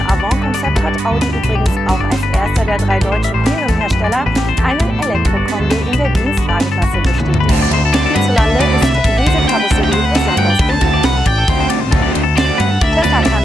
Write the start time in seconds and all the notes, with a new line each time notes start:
Already playing: G2 D3 B3 D4
0.09 D2 F#4 A4, kick, snare, closed hi-hat
0.20 D5
0.31 G2 F#4 B4, kick, closed hi-hat
0.43 A4
0.54 B3 D5, snare, closed hi-hat
0.64 D2 B4
0.75 G2 F#4 A4, kick, closed hi-hat
0.87 D5
0.98 B3 B4, closed hi-hat
1.11 D2 A4
1.21 D3 B4, snare, closed hi-hat
1.33 G4
1.43 B1 D4 B4, closed hi-hat
1.55 G4
1.66 G2 A4, kick, snare, closed hi-hat
1.77 A4
1.88 D3 B3 F#4, kick, snare, closed hi-hat
1.99 G1 D5
2.11 G1 C5, snare, closed hi-hat
2.23 B4
2.33 E4 F#4, kick, closed hi-hat
2.44 G1 F#4 B4
2.56 F#2 A4, kick, closed hi-hat
2.68 B4
2.78 G1 G2 A4, closed hi-hat
2.90 B4
3.01 A1 A2 G4 A4, kick, closed hi-hat
3.12 C5
3.23 G3 E5, closed hi-hat
3.34 A1 C5
3.46 E3 G4, snare, closed hi-hat
3.58 B4
3.68 E2 C4 A4, kick, snare, closed hi-hat
3.81 C5
3.90 F#2 B4, kick, snare, closed hi-hat
4.04 D5
4.12 E2 G3 C5, closed hi-hat
4.26 A1 B4
4.35 G4, snare, closed hi-hat
4.49 C5
4.57 E2 G4 A4, kick, closed hi-hat
4.71 D5
4.80 A2 B2 B4, kick, closed hi-hat
4.91 A4
5.02 A2 D5, closed hi-hat
5.13 E2 C5
5.24 G1 G2 F#4 A4, kick, closed hi-hat
5.37 D5
5.47 B3 B4, snare, closed hi-hat
5.59 D2 A4
5.70 D3 B4, snare, closed hi-hat
5.82 G4
5.92 B1 B3 B4, closed hi-hat
6.03 D4 G4
6.15 G2 A4, kick, snare, closed hi-hat
6.26 A4
6.37 D3 B3 F#4, kick, closed hi-hat
6.49 G1 D5
6.60 G1 B4, snare, closed hi-hat
6.72 A4
6.82 F#4, kick, closed hi-hat
6.93 G1 B4
7.03 B1 F#2 A4, kick, snare
7.18 B4, mid tom
7.26 D2 E2 A4
7.34 floor tom
7.40 B4
7.49 D2 D3 A3 C4 F#4 A4, kick, crash
7.62 D5
7.71 D2 C5, ride
7.85 A4
7.93 D3 A3 C4 F#4 C5 D5, snare, ride
8.06 A4
8.14 G2 B4 F#5, ride
8.28 A4
8.36 D2 D5 E5, kick, snare, ride
8.50 A4
8.59 D2 D3 A3 C4 F#4 B4 D5, ride
8.74 A4
8.82 C2 D5 E5, snare, ride
8.95 B4
9.04 A1 A4, kick, snare, ride
9.17 G4 F#5
9.27 D2 D3 A3 C4 F#4 C5, kick, snare, ride
9.38 D5
9.48 C5 G5, snare, ride
9.60 B4
9.70 D2 D3 A3 C4 F#4 A4 G5, kick, ride
9.82 G4 G5
9.92 D2 C5 F#5, ride
10.05 B4
10.15 D3 A3 C4 F#4 A4, snare, ride
10.28 C5
10.37 G2 F#5 G5, ride
10.50 D5
10.59 D2 B4, kick, ride
10.70 C5 A5
10.81 D2 D3 A3 C4 F#4 A4 A5, kick, snare, ride
10.94 D5
11.03 C2 B4 F#5, snare, ride
11.17 A4
11.26 A1 D5 G5, kick, ride
11.38 A4
11.48 D2 D3 A3 C4 F#4 C5, kick, ride
11.60 C5
11.70 D5, snare, ride
11.80 C5
11.91 D2 D3 A3 C4 F#4 A4, kick, ride
12.02 D5
12.13 D2 C5, ride
12.23 A4
12.36 D3 A3 C4 F#4 C5 D5, snare, ride
12.47 A4
12.58 G2 B4 F#5, ride
12.71 A4
12.81 D2 D5 E5, kick, snare, ride
12.92 A4
13.03 D2 D3 A3 C4 F#4 B4 D5, ride
13.14 A4
13.24 C2 D5 E5, snare, ride
13.36 B4